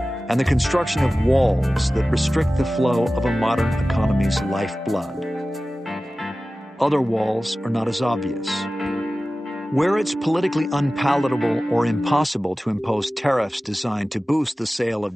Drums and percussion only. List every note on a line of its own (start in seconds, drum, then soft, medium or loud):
0.33 shaker soft
0.46 kick medium
0.46 shaker soft
0.98 shaker soft
1.11 kick medium
1.11 shaker soft
1.63 shaker soft
1.76 kick medium
1.76 cross-stick medium
1.76 shaker soft
2.28 shaker soft
2.42 kick medium
2.42 shaker soft
2.93 shaker medium
3.07 kick medium
3.07 shaker soft
3.58 shaker soft
3.72 kick medium
3.72 shaker soft
4.24 shaker soft
4.37 cross-stick medium
4.37 shaker soft
4.89 shaker soft
5.02 shaker soft
5.54 shaker medium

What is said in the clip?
and the construction of walls that restrict the flow of a modern economy's lifeblood. Other walls are not as obvious. Where it's politically unpalatable or impossible to impose tariffs designed to boost the sale of